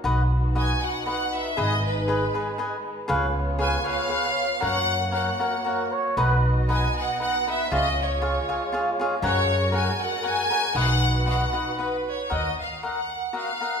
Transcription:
0.03 B1 D#4 F#4 B4 D#5 F#5
0.55 F#4 B4 D#5 F#5 G#5
0.83 F#5
1.06 F#4 B4 D#5 F#5
1.35 E5
1.57 G#1 G#3 G#4 B4 D#5 G#5
1.85 B4
2.08 G#4 B4 D#5 G#5
2.34 G#4 B4 D#5 G#5
2.58 G#4 B4 D#5 G#5
3.08 C#2 B3 F4 G#4 B4 C#5 F5
3.59 G#4 B4 C#5 F5 G#5
3.84 G#4 B4 C#5 F5
3.89 F5
4.09 G#4 B4 C#5 F5
4.60 F#2 A#3 F#4 A#4 C#5 F#5
5.11 F#4 A#4 C#5 F#5
5.40 F#4 A#4 C#5 F#5
5.65 F#4 A#4 C#5 F#5
5.92 C#5
6.17 B1 B3 D#4 B4 D#5 F#5
6.69 D#4 B4 D#5 F#5 G#5
6.98 F#5
7.20 D#4 B4 D#5 F#5
7.47 D#4 B4 D#5 E5 F#5
7.71 C#2 G#3 F4 G#4 C#5 D#5 F5
8.00 C#5
8.22 F4 G#4 C#5 F5
8.48 F4 G#4 C#5 F5
8.72 F4 G#4 C#5 F5
9.00 F4 G#4 C#5 F5
9.22 F#2 F#4 A#4 C#5 F#5 G#5
9.72 A#4 C#5 F#5 G#5
10.01 F#5
10.23 A#4 C#5 F#5 G#5
10.50 A#4 C#5 F#5 G#5
10.75 B1 D#4 F#4 B4 D#5 F#5
11.26 F#4 B4 D#5 F#5
11.53 F#4 B4 D#5 F#5
11.78 F#4 B4 D#5 F#5
12.08 C#5
12.30 D#2 F#4 A#4 D#5 F#5
12.60 F5
12.83 F#4 A#4 D#5 F#5
13.33 F#4 A#4 D#5 F#5
13.37 F5
13.60 F#4 A#4 D#5 F#5

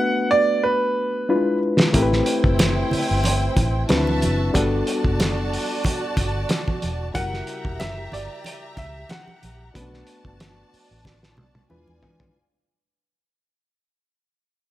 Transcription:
Already playing: A3 B3 D4 F#4 B4 F#5
0.31 D5
0.63 B4
1.29 G3 D4 E4 F4 B4
1.35 G#3
1.80 snare
1.93 A1 A3 C4 E4 G4 A#4 C5 G5, kick, closed hi-hat, muted conga
2.02 B4
2.12 snare
2.26 closed hi-hat
2.44 F#1, kick
2.59 snare, closed hi-hat, high conga
2.91 muted fingered electric bass stroke, open hi-hat, low conga
3.11 G1
3.24 closed hi-hat, muted conga
3.57 A1, kick, closed hi-hat, muted conga
3.89 D2 F#3 C4 D4 E4 F#4 B4 E5 A5, snare, closed hi-hat, high conga
4.07 high conga
4.22 F#1, closed hi-hat, high conga
4.54 G1 G3 B3 D4 F#4 A4 D5 A5, kick, closed hi-hat, muted conga
4.87 closed hi-hat
5.04 F#1, kick
5.20 snare, closed hi-hat, high conga
5.53 open hi-hat
5.84 kick, closed hi-hat, muted conga
6.17 G1, kick, closed hi-hat, muted conga, low conga
6.49 snare, closed hi-hat, high conga
6.67 kick, high conga
6.82 E1, closed hi-hat, high conga
7.14 F#1 C#3 G3 E4 F#4 G4 A#4 E5 F#5 A#5, kick, closed hi-hat, muted conga
7.34 snare
7.47 closed hi-hat
7.65 E1, kick
7.80 F#1 E5, snare, closed hi-hat, high conga
8.12 G1 D5, closed hi-hat, low conga
8.44 closed hi-hat, muted conga
8.77 C#2 E5, kick, closed hi-hat, muted conga
9.09 F#5, snare, closed hi-hat, high conga
9.27 high conga
9.43 A#1, closed hi-hat, high conga
9.74 B1 A3 B3 C#4 F#4 B4 D5 A5, kick, closed hi-hat
9.82 D4
9.94 snare
10.07 closed hi-hat
10.25 G1, kick
10.40 snare, closed hi-hat, high conga
10.74 muted fingered electric bass stroke, open hi-hat
10.91 A1
11.05 kick, snare, muted conga
11.23 snare
11.37 B1, high tom, muted conga, low conga
11.55 high tom
11.70 E2 G#3 D4 E4 F4 B4 D5 G#5, high conga
11.88 E2, high conga
12.02 E3, floor tom, high conga
12.20 floor tom

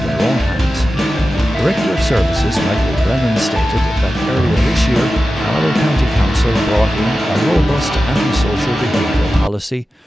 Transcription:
0.01 A2 E3
0.08 E5
0.15 E4 A4 C5
0.19 A2 E3 A3, snare, ride
0.36 D5, muted distorted electric guitar stroke, kick, ride
0.54 C5
0.59 C3 G3 C4 E4 A4 C5, kick, ride
0.79 kick, ride
0.95 G2 D3 G3 D4 G4 D5
0.99 snare, ride
1.17 C5, kick, ride
1.30 snare
1.34 A2 E3 A3 D5
1.39 E4 A4 C5, kick, ride
1.54 D#3 A#3 D#4 E5
1.59 ride
1.75 E4 C5, muted distorted electric guitar stroke, snare, ride
1.80 A4
1.96 A2 E3 A3 E5, kick, ride
2.12 E4 E5
2.16 E3 B3 E4 B4, kick, ride
2.36 G5, kick, ride
2.55 A2 E3 A4 C5 E5 A5, snare, ride
2.59 A3
2.75 G2 D3 G3 E5, kick, ride
2.93 E3 E4 B4 E5
2.97 B3, kick, ride
3.17 ride
3.36 G3 D4 E4 G4 A4 C5, snare, ride
3.55 E3 B3 E4 A5, kick, ride
3.77 A3 E4 A4 C5, kick, ride
3.97 A2 E3 A3, kick, ride
4.15 G2 D3 G3 D4 G4 D5, snare
4.37 mid tom
4.46 floor tom
4.53 A2 E3 A3, kick, crash
4.57 E4 A4 C5
4.75 A2 E3 A3, kick
4.94 A2 E3 A3 E4 A4 C5, snare, crash
5.16 A2 E3 A3, kick
5.36 A2 E3 A3 E4 A4 C5, crash
5.55 A2 E3 A3
5.75 A2 E3 A3 E4 A4 C5, snare, crash
5.95 A2 E3 A3, kick
6.06 snare
6.15 A2 E3 A3 E4 A4 C5, kick, crash
6.33 A2 E3 A3, kick
6.55 A2 E3 A3 E4 A4 C5, snare, crash
6.73 A2 E3 A3, kick
6.93 A2 E3 A3 E4 A4
6.97 C5, crash
7.10 A2 E3 A3
7.17 snare
7.33 A2 E3 A3 E4 A4 C5, snare, crash
7.53 G2 D3 G3 D4, kick
7.57 G4 B4
7.67 snare
7.72 G2 D3 G3
7.78 crash
7.91 G2 D3 G3
7.96 kick
8.13 G2 D3 G3 D4 G4 B4, snare, crash
8.35 G2 D3 G3, kick
8.53 G2 D3 G3 D4 G4 A4, crash
8.73 G2 D3 G3, snare
8.93 G2 D3 G3 D4 G4 B4, snare, crash
9.12 G2 D3 G3, kick
9.24 snare
9.31 G2 D3 G3 D4 G4 B4, kick, crash

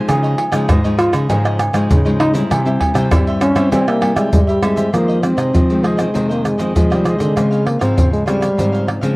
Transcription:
Already playing: F3 G#3 D#4
0.08 C#3 F4 G#4 C#5 D#5, pandeiro, tamborim, low agogo, shaker, surdo
0.23 G#4 C#5 D#5, pandeiro, shaker
0.38 muted cavaquinho stroke, pandeiro, low agogo
0.52 C#3 F3 G#3 D#4 G#4 C#5 D#5, pandeiro, tamborim, shaker
0.68 G#2 F4 G#4 C#5 D#5, pandeiro, tamborim, high agogo, shaker, surdo
0.84 F3 G#3 D#4 G#4 C#5 D#5, pandeiro, shaker
0.98 F4, pandeiro, tamborim, high agogo, shaker
1.12 C#3 G#4 C#5 D#5, pandeiro, tamborim, high agogo, shaker
1.29 G#2 C#3 F3 G#3 D#4 F4 G#4 C#5 D#5, pandeiro, low agogo, shaker, surdo
1.45 G#4 C#5 D#5, pandeiro, tamborim, shaker
1.59 muted cavaquinho stroke, pandeiro, tamborim, low agogo, shaker
1.73 G#2 F3 G#3 D#4 G#4 C#5 D#5, pandeiro, tamborim, shaker
1.90 G#2 C#3, pandeiro, shaker, surdo
2.05 F3 G#3 D#4 G#4 C#5 D#5, pandeiro, shaker
2.19 D#4, pandeiro, tamborim, high agogo
2.33 G3 C4 E4 G#4 C#5 D#5, pandeiro, shaker
2.50 C3 E4 G4 C5 E5, pandeiro, tamborim, low agogo, shaker, surdo
2.65 G3 C4 E4 G4 C5 E5, pandeiro, shaker
2.81 muted cavaquinho stroke, pandeiro, low agogo, surdo
2.94 C3 G3 C4 E4 G4 C5 E5, pandeiro, tamborim, shaker
3.11 G2 G3 E4 G4 C5 E5, pandeiro, tamborim, high agogo, shaker, surdo
3.27 G4 C5 E5, pandeiro, shaker
3.41 C#4, pandeiro, tamborim, high agogo, shaker
3.55 G3 C4 E4 G4 C5 E5, pandeiro, tamborim, high agogo, shaker
3.72 C3 G3 C4 E4 G4 C5 E5, pandeiro, low agogo, shaker, surdo
3.88 A#3 G4 C5 E5, pandeiro, tamborim, shaker
4.01 G3 C4 E4, muted cavaquinho stroke, pandeiro, tamborim, low agogo
4.16 G3 G#3 G4 C5 E5, pandeiro, tamborim, shaker
4.33 G2 G3 G#3, pandeiro, shaker, surdo
4.47 G3 G4 C5 E5, pandeiro, shaker
4.62 G3 G#3 C4 E4, pandeiro, tamborim, high agogo, shaker
4.76 G4 C5 E5, pandeiro, shaker
4.93 F2 D#3 F3 G#3 A#3 C4 F4 G#4 C5 D#5, pandeiro, tamborim, shaker, surdo
5.08 G#4 C5 D#5, pandeiro, shaker
5.22 D#3 G#3 C4, muted cavaquinho stroke, pandeiro, tamborim, shaker
5.37 C3 G#4 C5 D#5, pandeiro, tamborim, shaker
5.53 C3 F3 F4 G#4 C5 D#5, pandeiro, shaker, surdo
5.70 D#3 G#3 C4, pandeiro, shaker
5.83 G#3 F4 G#4 C5 D#5, pandeiro, tamborim
5.97 D#3 G#3 C4 G#4 C5 D#5, pandeiro, tamborim, shaker
6.14 F2 C3 D#3 G#3 C4 F4 G#4 C5 D#5, pandeiro, shaker, surdo
6.29 A#3 G#4 C5 D#5, pandeiro, shaker
6.44 G#3, muted cavaquinho stroke, pandeiro, tamborim, shaker
6.58 D#3 F3 G#3 C4 G#4 C5 D#5, pandeiro, shaker
6.75 C3 F3 G#3, pandeiro, shaker, surdo
6.90 D#3 G3 G#3 C4 G#4 C5 D#5, pandeiro, tamborim, shaker
7.04 G#3 F4 G#4 C5 D#5, pandeiro, tamborim, shaker
7.18 D3 G#4 C5 D#5, pandeiro, shaker
7.36 C#3 F3 G#3 C4 F4 C5 C#5 F5, pandeiro, tamborim, shaker, surdo
7.51 C5 C#5 F5, pandeiro, shaker
7.65 A#3, muted cavaquinho stroke, pandeiro, tamborim
7.79 G#2 F3 G#3 C4 C5 C#5 F5, pandeiro, tamborim, shaker
7.96 G#2 C#3 F4 C5 C#5 F5, pandeiro, shaker, surdo
8.13 G#3, pandeiro, shaker
8.26 F3 G3 G#3 C4 F4 C5 C#5 F5, pandeiro, tamborim, shaker
8.40 C5 C#5 F5, pandeiro, tamborim, shaker
8.57 G#2 C#3 F3 C4 F4 C5 C#5 F5, pandeiro, shaker, surdo
8.72 C5 C#5 F5, pandeiro, shaker
8.87 muted cavaquinho stroke, pandeiro, tamborim
9.01 C#3 F3 G#3 C4 C5 C#5 F5, pandeiro, shaker

